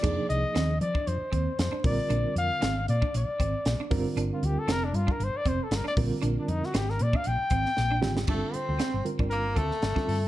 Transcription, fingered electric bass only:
X:1
M:4/4
L:1/16
Q:"Swing 16ths" 1/4=117
K:Bbmix
V:1 name="Fingered electric bass" clef=bass
F,, z C,, z E,,2 F, z F,, z E,, z F,, z B,,, z | B,,, z F,, z A,,,2 B,, z B,,, z A,,, z B,,, z G,,, z | G,,, z D,, z F,,,2 G,, z G,,, z F,,, z G,,, z B,,, z | B,,, z F,, z A,,,2 B,, z B,,, z A,,, z B,,,2 A,,,2 |
[K:Gm] G,,, z2 D,, z G,,, z G,,,3 D,, z G,,, z G,,2 |]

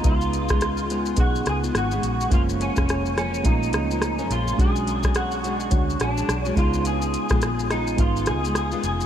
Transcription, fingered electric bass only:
X:1
M:4/4
L:1/16
Q:"Swing 16ths" 1/4=106
K:C#mix
V:1 name="Fingered electric bass" clef=bass
C,,8 B,,,2 C,,2 G,,,2 A,,,2 | F,,,3 E,,,4- E,,, A,,,2 C,,4 A,,,2 | B,,,8 =D,,2 A,,,2 B,,,2 C,,2- | C,,3 A,,,4- A,,, G,,,2 C,,4 E,,,2 |]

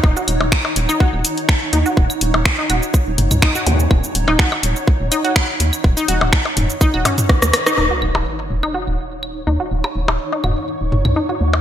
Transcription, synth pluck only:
X:1
M:4/4
L:1/16
Q:"Swing 16ths" 1/4=124
K:Ebm
V:1 name="Synth pluck"
E G z4 z E G z4 z E G | z4 z E G z4 z E G z2 | z3 E G z4 z E G z4 | z E G z4 z E G D z4 E |
E G z4 z E G z4 z E G | z4 z E G z4 z E G z2 |]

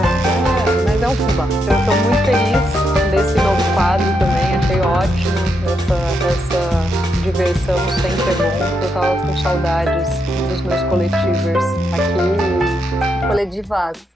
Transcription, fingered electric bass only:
X:1
M:4/4
L:1/8
Q:"Swing 16ths" 1/4=143
K:Fmix
V:1 name="Fingered electric bass" clef=bass
F,,4 C,, C,,3 | G,,4 D,, D,,3 | F,,4 C,, C,,3 | F,,4 C,,4 |
F,,4 C,,4 | G,,,4 D,,4 | C,,4 G,,4 | F,,4 C,,4 |]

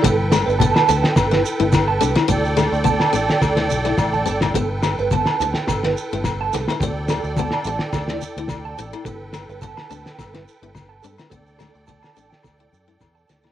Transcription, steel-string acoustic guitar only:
X:1
M:4/4
L:1/16
Q:"Swing 16ths" 1/4=106
K:G
V:1 name="Steel-string acoustic guitar"
B,2 A,2 B,2 D2 z E2 E2 z D E | B,2 A,2 B,2 D2 z E2 E2 z D E | B,2 A,2 B,2 D2 z E2 E2 z D E | B,2 D2 B,2 D2 z E2 E2 z D E |
B,2 A,2 B,2 D2 z E2 E2 z D E | B,2 A,2 B,2 D2 z E2 E2 z D E |]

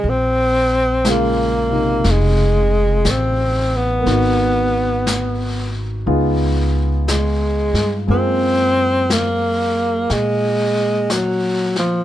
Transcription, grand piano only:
X:1
M:4/4
L:1/8
Q:"Swing" 1/4=60
K:Bbdor
V:1 name="Grand piano"
z2 [D,A,F] [C,E]4- [C,E] | [_CE_GB]4 [CEFA]4 | [A,B,CF]8 |]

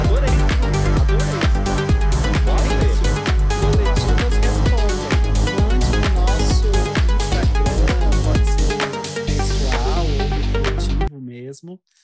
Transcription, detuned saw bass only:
X:1
M:4/4
L:1/16
Q:1/4=130
K:Ablyd
V:1 name="Detuned saw bass" clef=bass
G,,, z B,,, G,,, z G,,, G,,, G,,, z4 z G,,, G,,, z | A,,, z _C,, A,,, z A,,, A,,, A,,, z2 A,,, z4 A,,, | A,,, z _C,, A,,, z A,,, A,,, A,,, z4 z A,,, A,,, z | A,,, z _C,, A,,, z A,,, A,,, A,,, z2 A,,, z4 A,,, |
A,,, z _C,, A,,, z A,,, A,,, A,,, z2 ^F,,, z4 z | G,,,16 |]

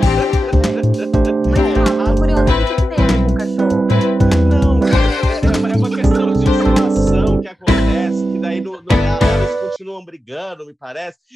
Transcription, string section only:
X:1
M:4/4
L:1/16
Q:"Swing 16ths" 1/4=98
K:Dmix
V:1 name="String section"
[CDG]2 z8 [CDG] z4 z | [CEB] z2 [CEB] z4 z [CEB] z6 | [DGc]2 z8 [DGc] z4 z | z2 [CEB]2 z6 [B,EA]2 [B,EA]2 z2 |]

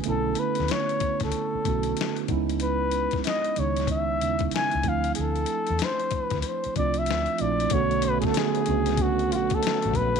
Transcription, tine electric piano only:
X:1
M:4/4
L:1/16
Q:"Swing 16ths" 1/4=94
K:Bdor
V:1 name="Tine electric piano"
[D,A,B,CE]6- [D,A,B,CE] z3 [D,A,B,CF]3 z [G,B,C^DE]2- | [G,B,C^DE]4- [G,B,CDE] z [^D,G,B,CD]3 z [C,G,B,CDE]4 [=F,A,=C=DE]2- | [=F,A,=CDE]4- [F,A,CDE] z4 z [F,A,CD=F]3 z [F,A,CDE]2 | [D,A,B,CF]3 [D,A,B,CA]3 [A,B,CDF]6- [A,B,CDF] z3 |]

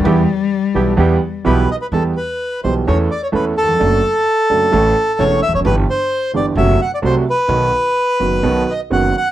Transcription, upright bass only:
X:1
M:4/4
L:1/16
Q:1/4=129
K:Em
V:1 name="Upright bass" clef=bass
E,,3/2 z4 z/2 B,,,3/2 z/2 E,,3/2 z2 z/2 B,,,3/2 z2 z/2 | E,,3/2 z4 z/2 B,,,3/2 z/2 E,,3/2 z2 z/2 E,,3/2 z2 z/2 | F,,,3/2 z4 z/2 F,,,3/2 z/2 A,,,3/2 z2 z/2 E,,,3/2 z E,,,/2 =F,,,/2 ^F,,,/2 | G,,,3/2 z4 z/2 G,,,3/2 z/2 F,,,3/2 z2 z/2 C,,3/2 z2 z/2 |
B,,,3/2 z4 z/2 F,,,3/2 z/2 B,,,3/2 z2 z/2 F,,,3/2 z2 z/2 |]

